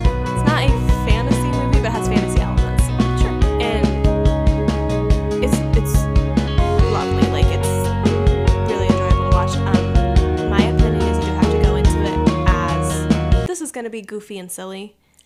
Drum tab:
CC |--------|--------|--------|--------|
HH |xxxxxxxx|xxxxxxxx|xxxxxxxx|xxxxxxxo|
SD |--o---o-|--o--oo-|--o--oo-|--o--oo-|
BD |o--ooo--|o--ooo-o|o--ooo--|o--ooo-o|

CC |x-------|--------|--------|--------|
HH |-xxxxxxx|xxxxxxxx|xxxxxxxx|xxxxxxxo|
SD |--o---o-|--o---o-|--o--oo-|--o---o-|
BD |o--o---o|o--oo--o|o--o---o|o--o---o|